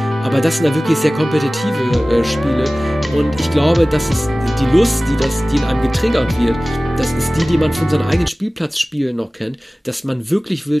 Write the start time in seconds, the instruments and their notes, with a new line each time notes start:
Already playing: fm electric piano A2 A3 C4 G4 B4, clean electric guitar E3 A3 G4 B4, flugelhorn G4
0.11 clean electric guitar B4
0.30 clean electric guitar C4
0.48 clean electric guitar G4
0.67 clean electric guitar B4
0.85 clean electric guitar A3, flugelhorn A4
1.02 clean electric guitar G4
1.20 flugelhorn G4, clean electric guitar B4
1.38 clean electric guitar C4
1.53 flugelhorn A#4
1.57 clean electric guitar G4, flugelhorn B4
1.74 clean electric guitar B4
1.90 fm electric piano D3 A3, clean electric guitar D3, kick, closed hi-hat
1.94 analog synth bass D2, fm electric piano E4 F#4, flugelhorn C5
1.99 fm electric piano C5
2.10 clean electric guitar C4
2.28 clean electric guitar E4, flugelhorn D5, closed hi-hat
2.46 clean electric guitar F#3
2.64 clean electric guitar C4, closed hi-hat
2.84 clean electric guitar E4
3.02 clean electric guitar D3, flugelhorn C5, cross-stick, closed hi-hat
3.20 clean electric guitar C4
3.35 clean electric guitar E4, flugelhorn B4, closed hi-hat
3.40 analog synth bass E2, flugelhorn A4
3.56 clean electric guitar F#3
3.74 analog synth bass E1, clean electric guitar C4, kick, closed hi-hat
3.93 clean electric guitar E4
4.09 analog synth bass A1, fm electric piano A2 A3, clean electric guitar A3, flugelhorn G4, kick, closed hi-hat
4.14 fm electric piano C4 G4
4.18 fm electric piano B4
4.29 clean electric guitar G4
4.46 clean electric guitar B4, closed hi-hat
4.65 clean electric guitar C4
4.83 clean electric guitar G4, closed hi-hat
5.01 clean electric guitar B4
5.20 clean electric guitar A3, flugelhorn A4, closed hi-hat
5.24 cross-stick
5.38 clean electric guitar G4
5.57 flugelhorn G4, clean electric guitar B4, closed hi-hat
5.75 clean electric guitar C4
5.92 analog synth bass B1, clean electric guitar G4, flugelhorn B4, kick, closed hi-hat
6.10 clean electric guitar B4
6.27 analog synth bass E1, fm electric piano E3 B3, clean electric guitar E3, flugelhorn A4, kick, closed hi-hat
6.31 fm electric piano D4 F#5
6.36 fm electric piano A4
6.47 clean electric guitar D4
6.66 flugelhorn G4, clean electric guitar A4, closed hi-hat
6.85 clean electric guitar B3
7.02 clean electric guitar D4, flugelhorn A4, closed hi-hat
7.22 clean electric guitar A4
7.38 clean electric guitar E3, closed hi-hat
7.42 cross-stick
7.58 clean electric guitar D4
7.75 analog synth bass G1, flugelhorn F#4, clean electric guitar A4, closed hi-hat
7.94 clean electric guitar B3
8.11 analog synth bass E1, clean electric guitar D4, flugelhorn G4, kick, closed hi-hat